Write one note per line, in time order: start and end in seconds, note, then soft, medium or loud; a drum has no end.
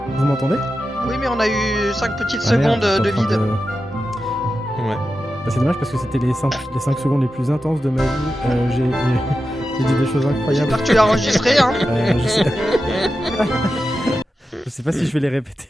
0.08 0.48 C2 medium
0.08 0.76 C3 medium
0.08 0.48 C3 medium
0.08 0.31 G3 soft
0.08 0.31 C4 soft
0.08 0.30 G4 soft
0.08 0.80 E5 medium
0.08 0.78 E6 medium
0.31 0.78 G3 medium
0.31 0.78 C4 soft
0.31 0.79 G4 medium
0.56 0.96 C2 medium
0.56 0.96 C3 medium
0.79 1.26 G3 medium
0.79 1.26 C4 medium
0.79 1.25 G4 soft
0.79 1.28 D5 medium
0.79 1.26 D6 medium
1.03 1.43 C2 medium
1.03 1.44 C3 medium
1.26 1.73 G3 soft
1.26 1.73 C4 soft
1.26 1.74 G4 medium
1.26 1.75 C5 medium
1.26 1.75 C6 medium
1.51 1.91 C2 medium
1.51 1.92 C3 medium
1.74 1.98 G3 medium
1.74 1.98 C4 medium
1.74 1.99 G4 soft
1.74 1.99 E5 medium
1.74 1.99 E6 medium
1.99 2.39 F1 medium
1.99 2.39 F2 medium
1.99 2.71 F5 medium
1.99 2.41 F6 medium
2.23 2.70 F3 soft
2.23 2.70 C4 medium
2.23 2.70 A4 medium
2.47 2.87 F1 medium
2.47 2.88 F2 medium
2.71 2.94 F3 soft
2.71 2.95 C4 soft
2.71 2.95 A4 soft
2.71 3.20 E5 medium
2.71 3.19 E6 medium
2.95 3.36 G1 medium
2.95 3.36 G2 medium
2.95 3.17 F3 medium
2.95 3.17 B3 medium
2.95 3.19 G4 soft
3.19 3.66 F3 soft
3.19 3.66 B3 soft
3.19 3.66 G4 medium
3.19 3.68 D5 medium
3.19 3.68 D6 medium
3.43 3.85 G1 medium
3.43 3.85 G2 medium
3.67 3.92 F3 soft
3.67 3.92 B3 soft
3.67 3.92 G4 soft
3.67 3.77 F5 medium
3.67 3.73 F6 medium
3.92 4.35 A1 medium
3.92 4.35 A2 medium
3.92 4.17 C5 medium
3.92 4.17 C6 medium
4.16 4.66 E3 medium
4.16 4.66 C4 soft
4.16 4.66 G4 soft
4.16 4.67 B4 medium
4.16 4.68 B5 medium
4.42 4.86 A1 medium
4.42 4.86 A2 medium
4.67 4.92 E3 soft
4.67 4.92 C4 soft
4.67 4.92 G4 soft
4.67 4.94 A4 medium
4.67 4.94 A5 medium
4.93 5.37 G1 medium
4.93 5.37 G2 medium
4.93 5.42 G2 medium
4.93 5.17 E3 soft
4.93 5.18 C4 soft
4.93 5.18 G4 soft
4.93 5.93 D5 medium
4.93 5.95 D6 medium
5.19 5.44 E3 soft
5.19 5.44 C4 soft
5.19 5.43 G4 soft
5.44 5.87 G1 medium
5.44 5.87 G2 medium
5.44 5.67 F3 soft
5.44 5.67 B3 soft
5.44 5.68 G4 soft
5.68 5.94 F3 soft
5.68 5.94 B3 soft
5.68 5.93 G4 soft
5.94 6.38 C2 medium
5.94 6.37 C3 medium
5.94 6.67 C3 medium
5.94 6.18 E3 soft
5.94 6.17 C4 soft
5.94 6.18 G4 soft
5.94 7.74 C5 medium
5.94 7.73 C6 medium
6.19 6.69 E3 soft
6.19 6.69 C4 soft
6.19 6.70 G4 soft
6.45 6.89 C2 medium
6.45 6.89 C3 medium
6.70 7.21 E3 soft
6.70 7.21 C4 soft
6.70 7.20 G4 soft
6.97 7.40 C2 medium
6.97 7.40 C3 medium
7.21 7.72 E3 soft
7.21 7.71 C4 soft
7.21 7.72 G4 soft
7.48 7.90 C2 medium
7.48 7.90 C3 medium
7.73 7.97 E3 soft
7.73 7.97 C4 soft
7.73 7.97 G4 soft
7.98 8.03 C2 medium
7.98 8.03 C3 medium
7.98 8.15 G3 medium
7.98 8.03 C4 medium
7.98 11.65 C4 medium
7.98 8.14 E4 medium
7.98 8.03 E4 medium
7.98 11.65 E4 medium
7.98 9.80 G4 medium
7.98 8.15 C5 medium
7.98 11.65 C5 medium
7.98 8.06 E5 medium
7.98 8.20 E6 medium
7.98 concert bass drum medium
7.98 crash medium
8.09 8.14 C3 medium
8.09 8.14 C4 soft
8.09 8.14 E4 soft
8.21 8.27 C2 soft
8.21 8.27 C3 medium
8.21 8.26 C4 medium
8.21 8.67 G5 medium
8.44 8.50 C2 medium
8.44 8.50 C3 medium
8.44 8.49 C4 medium
8.44 8.49 E4 medium
8.57 8.61 C3 soft
8.57 8.61 C4 medium
8.57 8.61 E4 soft
8.68 8.73 C2 medium
8.68 8.73 C3 medium
8.68 8.73 C4 soft
8.68 8.76 G5 medium
8.79 8.84 C3 medium
8.79 8.84 C4 medium
8.79 8.84 E4 medium
8.91 8.96 C2 medium
8.91 8.96 C3 medium
8.91 9.08 G3 medium
8.91 8.96 C4 medium
8.91 9.07 E4 medium
8.91 8.96 E4 medium
8.91 9.08 C5 medium
8.91 9.14 A5 medium
8.91 9.13 E6 medium
9.03 9.08 C3 medium
9.03 9.07 C4 medium
9.14 9.19 C2 medium
9.14 9.19 C3 medium
9.14 9.19 C4 medium
9.14 9.19 E4 medium
9.14 9.60 G5 medium
9.26 9.31 C3 soft
9.26 9.31 C4 medium
9.26 9.31 E4 soft
9.36 9.43 C2 soft
9.36 9.43 C3 medium
9.36 9.42 C4 medium
9.49 9.54 C3 medium
9.49 9.53 C4 medium
9.49 9.53 E4 medium
9.60 9.66 C2 medium
9.60 9.66 C3 medium
9.60 9.65 C4 medium
9.60 9.65 E4 medium
9.60 9.83 B5 medium
9.71 9.77 C3 medium
9.71 9.76 C4 medium
9.83 9.89 A1 medium
9.83 9.89 A2 medium
9.83 10.00 A3 medium
9.83 9.88 C4 medium
9.83 9.87 E4 medium
9.83 10.01 E4 medium
9.83 13.46 A4 medium
9.83 10.01 C5 medium
9.83 10.07 A5 medium
9.83 10.06 E6 medium
9.95 10.01 A2 medium
9.95 10.00 C4 soft
9.95 10.00 E4 soft
10.07 10.12 A1 soft
10.07 10.12 A2 soft
10.07 10.11 C4 soft
10.07 10.15 G5 medium
10.30 10.36 A1 medium
10.30 10.36 A2 medium
10.30 10.35 C4 medium
10.30 10.35 E4 medium
10.30 10.76 A5 medium
10.43 10.47 A2 medium
10.43 10.47 C4 soft
10.43 10.47 E4 soft
10.54 10.59 A1 soft
10.54 10.59 A2 medium
10.54 10.58 C4 soft
10.65 10.71 A2 medium
10.65 10.70 C4 medium
10.65 10.70 E4 medium
10.77 10.82 A1 medium
10.77 10.82 A2 medium
10.77 10.93 A3 medium
10.77 10.82 C4 soft
10.77 10.81 E4 medium
10.77 10.93 E4 medium
10.77 10.94 C5 medium
10.77 11.45 E5 medium
10.77 10.99 E6 medium
10.88 10.94 A2 medium
10.88 10.93 C4 soft
11.00 11.05 A1 medium
11.00 11.06 A2 medium
11.00 11.04 C4 medium
11.00 11.05 E4 medium
11.12 11.17 A2 medium
11.12 11.16 C4 medium
11.12 11.16 E4 medium
11.23 11.28 A1 soft
11.23 11.28 A2 medium
11.23 11.28 C4 soft
11.34 11.40 A2 medium
11.34 11.39 C4 medium
11.34 11.39 E4 medium
11.46 11.51 A1 medium
11.46 11.51 A2 medium
11.46 11.51 C4 medium
11.46 11.51 E4 medium
11.56 11.62 A2 soft
11.56 11.61 C4 medium
11.67 11.73 D2 medium
11.67 11.72 A3 medium
11.67 11.84 A3 medium
11.67 14.22 C4 medium
11.67 11.84 D4 medium
11.67 11.72 F4 medium
11.67 13.50 F4 medium
11.67 11.84 C5 medium
11.67 14.22 C5 medium
11.67 11.90 F5 medium
11.67 11.89 F6 medium
11.79 11.85 D2 medium
11.79 11.84 A3 soft
11.79 11.84 F4 soft
11.91 11.95 D2 medium
11.91 11.96 D2 soft
11.91 11.96 A3 soft
11.91 11.95 D4 medium
11.91 12.35 A5 medium
12.13 12.18 D2 medium
12.13 12.17 A3 medium
12.13 12.18 F4 medium
12.25 12.29 D2 medium
12.25 12.30 A3 soft
12.25 12.30 F4 soft
12.36 12.41 D2 soft
12.36 12.41 D2 medium
12.36 12.41 A3 medium
12.36 12.40 D4 medium
12.36 12.59 A5 medium
12.47 12.52 D2 medium
12.47 12.52 A3 medium
12.47 12.52 F4 medium
12.58 12.64 D2 medium
12.58 12.64 A3 soft
12.58 12.75 A3 medium
12.58 12.75 D4 medium
12.58 12.64 F4 medium
12.58 12.75 C5 medium
12.58 12.81 B5 loud
12.58 12.81 F6 medium
12.71 12.75 D2 medium
12.71 12.75 A3 medium
12.71 12.76 D4 medium
12.81 12.87 D2 medium
12.81 12.87 A3 medium
12.81 12.87 F4 medium
12.81 13.26 A5 medium
12.94 12.99 D2 medium
12.94 12.99 A3 medium
12.94 12.99 F4 medium
13.05 13.09 D2 medium
13.05 13.10 D2 medium
13.05 13.10 A3 medium
13.05 13.10 D4 medium
13.17 13.21 D2 medium
13.17 13.21 A3 medium
13.17 13.21 F4 medium
13.26 13.32 D2 medium
13.26 13.32 A3 medium
13.26 13.33 F4 medium
13.26 13.49 D6 medium
13.38 13.43 D2 medium
13.38 13.43 A3 medium
13.38 13.43 D4 medium
13.48 13.54 E1 medium
13.48 13.55 E2 medium
13.48 13.54 C4 medium
13.48 13.66 C4 medium
13.48 13.54 E4 medium
13.48 14.22 E4 medium
13.48 13.66 E4 medium
13.48 13.66 C5 medium
13.48 13.71 C6 loud
13.48 13.71 E6 medium
13.61 13.66 E2 medium
13.61 13.66 C4 medium
13.61 13.65 E4 soft
13.71 13.77 E1 medium
13.71 13.77 E2 medium
13.71 13.76 C4 medium
13.71 13.94 B5 loud
13.93 13.99 E1 medium
13.93 14.00 E2 medium
13.93 13.99 C4 medium
13.93 13.99 E4 medium
13.93 14.16 C6 loud
14.06 14.11 E2 medium
14.06 14.10 C4 medium
14.06 14.10 E4 medium
14.16 14.22 E1 medium
14.16 14.22 E2 medium
14.16 14.22 C4 medium
14.16 14.22 A5 loud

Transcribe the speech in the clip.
Vous m'entendez? Oui, mais on a eu 5 petites Ah, secondes de vide. Ouais. Bah, c'est dommage parce que c'était les 5, les cinq secondes les plus intenses de ma vie. Euh, j'ai j'ai dit des choses incroyables. J'espère que tu l'as enregistré, hein. Euh, je, sais... je sais pas si je vais les répéter.